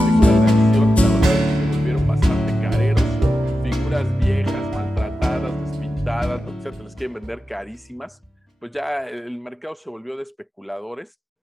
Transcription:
Already playing: E2 E3 G4 B4 D5
0.00 A3
0.19 A1 A2 G3 E4 G4, kick, closed hi-hat, shaker
0.23 C#4 B4 C#5
0.47 G3 C#4 E4, cross-stick, closed hi-hat, shaker
0.73 closed hi-hat
0.97 A1 F#3 C#4 E4, kick, closed hi-hat, shaker
1.19 D2 D3 E4 F#4 A4, kick, cross-stick, crash
1.25 C#5
1.47 closed hi-hat
1.72 closed hi-hat
1.97 A1, closed hi-hat
2.22 A1 A2 F#3 C#4 E4, kick, cross-stick, closed hi-hat
2.47 closed hi-hat
2.70 A1 E4 F#4 A4 C#5, closed hi-hat
2.97 A#3 D4 E4, kick, cross-stick, closed hi-hat
3.19 C2 C3 E4 G4, kick, closed hi-hat
3.23 A#4 D5
3.47 closed hi-hat
3.72 A#3 D4 E4, cross-stick, closed hi-hat
3.97 G2, closed hi-hat
4.22 G2 G3, kick, closed hi-hat
4.46 A#3 D4 E4 G4 A#4 D5 A#5, cross-stick, closed hi-hat
4.72 G2 F#5, closed hi-hat
4.97 E5, kick, closed hi-hat
5.19 D2 D3 F#3 C#4 E4 F#4 A4, kick, cross-stick, closed hi-hat
5.25 C#5
5.48 closed hi-hat
5.72 closed hi-hat
5.97 A1, closed hi-hat
6.21 A1 A2 F#3 C#4 E4, kick, cross-stick, closed hi-hat
6.46 F#3 C#4 E4, closed hi-hat
6.72 A1, closed hi-hat
6.97 A#3 D4 E4, kick, cross-stick, closed hi-hat
7.19 C2 C3 E4 G4 A#4, kick, closed hi-hat
7.25 D5
7.48 closed hi-hat
7.73 A#3 D4 E4, cross-stick, closed hi-hat
7.97 G2, closed hi-hat
8.22 G2 G3, kick, closed hi-hat
8.46 A#3 D4 E4, cross-stick
8.73 G2, closed hi-hat
8.98 kick, closed hi-hat

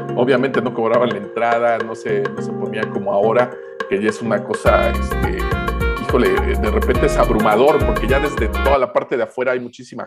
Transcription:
0.08 C#3 G#3 A#3 F4 A#4
0.37 G#4 C5
0.54 C#3 G#3 A#3 F4, cross-stick
0.66 F4 A#4
0.94 C#3 G#3 A#3 F4 G#4 C5, cross-stick
1.11 G#4 C5, cross-stick
1.23 F4 A#4
1.52 G#4 C5, cross-stick
1.69 G4 A#4
1.80 F4 A#4, cross-stick
2.09 C#3 G#3 A#3 F4 G#4 C5
2.25 G4 A#4, cross-stick
2.37 C3 G#3 A#3 G4 A#4
2.66 G#4 C5
2.82 C3 G#3 A#3 G4, cross-stick
2.95 G4 A#4
3.23 C3 G#3 A#3 G4 G#4 C5
3.39 G#4 C5, cross-stick
3.52 G4 A#4
3.80 G#4 C5, cross-stick
3.97 G4 A#4
4.09 G4 A#4, cross-stick
4.25 C3 G#3 A#3 G4
4.38 G#4 C5
4.54 G4 A#4, cross-stick
4.66 C2 C3 G3 A#3 F4 G4 A#4, kick, high agogo, shaker
4.83 shaker
4.94 G#4 C5, high agogo, shaker
5.11 A#1 C3 G3 A#3 F4 G4, cross-stick, shaker
5.23 G4 A#4, kick, low woodblock, shaker
5.39 G4, high agogo, shaker
5.51 A#1 C3 G3 A#3 F4 G#4 C5, kick, cross-stick, shaker
5.67 G#4 C5, cross-stick, high agogo, shaker
5.80 G4 A#4, kick, shaker
5.96 high agogo, shaker
6.09 G#4 C5, kick, cross-stick, shaker
6.25 G4 A#4, high agogo, shaker
6.37 C2 G4 A#4, cross-stick, low woodblock, shaker
6.54 shaker
6.66 C2 G#4 C5, high agogo, shaker
6.82 G4 A#4, cross-stick, shaker
6.94 F1 D#3 F3 G#3 C4 D#4 F4 G#4 A#4, kick, high agogo, shaker
7.11 shaker
7.23 G#4 C5, high agogo, shaker
7.39 D#3 G#3 C4 F4, cross-stick, shaker
7.51 F4 A#4, low woodblock, shaker
7.67 F4, high agogo, shaker
7.80 F1 D#3 G#3 C4 D#4 F4 G#4 C5, kick, shaker
7.96 G#4 C5, cross-stick, high agogo, shaker
8.09 F4 G#4 A#4, kick, shaker
8.25 high agogo, shaker
8.37 C2 G#4 C5, kick, cross-stick, shaker
8.53 F4 G4 A#4, high agogo, shaker
8.65 F4 G#4 A#4, cross-stick, low woodblock, shaker

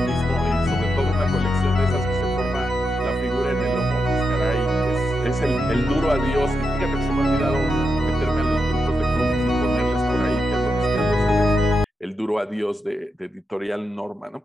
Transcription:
0.07 E1 E2 G#5
0.22 B4
0.38 G#4
0.52 E5
0.67 F#1 F#2 F#5
0.82 B4
0.97 F#4
1.13 D#5
1.27 F#1 F#2 F#5
1.44 A#4
1.60 F#4
1.76 E5
1.91 B1 B2 F#5
2.07 B4
2.22 F#4
2.38 D#5
2.54 F#5
2.69 B3 B4
2.84 F#4
3.00 D#5
3.15 B4
3.30 F#4
3.46 F#3
3.60 D#5
3.75 B1 B2 D#5
3.91 B4
4.05 D#4 F#4
4.21 D#5
4.36 B4
4.51 F#4
4.67 F#3 D#4
4.82 D#5
4.97 B4
5.12 F#4
5.28 F#3
5.44 D#5
5.58 C#1 C#2 E5
5.73 A#4
5.88 F#4
6.02 E5
6.19 A#4
6.34 F#4
6.49 C#4
6.63 E5
6.79 A#4
6.95 F#4
7.10 C#3 C#4
7.24 E5
7.39 D#1 D#2 D#5
7.54 B4
7.69 D#4 F#4
7.84 D#5
7.99 B4
8.14 F#4
8.28 D#3 D#4
8.43 D#5
8.57 B4
8.73 F#4
8.88 D#3
9.03 D#5
9.18 B1 B2 D#5
9.33 B4
9.48 D#4 F#4
9.64 D#5
9.79 B4
9.95 F#4
10.08 F#3 D#4
10.24 D#5
10.39 B4
10.53 F#4
10.68 F#3
10.83 D#5
10.97 G#1 G#2 D#5
11.13 B4
11.27 D#4 G#4
11.42 D#5
11.57 B4
11.72 G#4

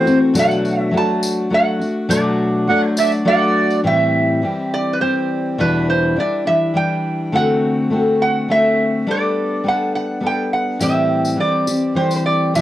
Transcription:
Already playing: C5
0.05 A3 C4 F#4, tambourine
0.34 B2 F#3 A3 D4 F#4, tambourine
0.40 F#5
0.51 tambourine
0.65 tambourine
0.81 E5
0.91 F#3 A3 D4 F#4
0.98 A5
1.23 tambourine
1.50 F#3 A3 D4 F#4
1.54 F#5
1.79 A3 D4 F#4, tambourine
2.09 B2 F#3 A3 D4 F#4 D5, tambourine
2.67 F#3 A3 D4 F#4 F#5
2.97 D5 E5, tambourine
3.12 tambourine
3.25 F#3 A3 D4 F#4 D5 F#5
3.70 tambourine
3.84 A2 E3 G3 C4 G4 E5
4.42 E3 G3 C4 G4
4.74 D5
4.93 B4
5.00 E3 G3 C4 G4 C5
5.58 E2 B2 E3 G3 D4 E4 B4
5.90 C5
6.16 E3 G3 D4 E4 D5
6.46 E3 G3 D4 E4 E5
6.74 E3 G3 D4 E4 G5
7.32 D3 A3 C4 F#4 F#5
7.90 D3 A3 C4 F#4
8.22 F#5
8.48 D3 A3 C4 F#4 E5
9.07 G3 B3 D4 A4
9.11 D5
9.64 G3 B3 D4 A4
9.68 F#5
9.95 F#5
10.20 G3 B3 D4 A4
10.26 G5
10.53 F#5
10.79 A2 E3 G3 C4 G4 E5, tambourine
11.25 tambourine
11.36 E3 G3 C4 G4
11.40 D5
11.67 G3 C4 G4, tambourine
11.95 E3 G3 C4 G4 C5
12.11 tambourine
12.16 C5
12.26 D5
12.54 E2 B2 E3 G3 D4 E4 E5, tambourine

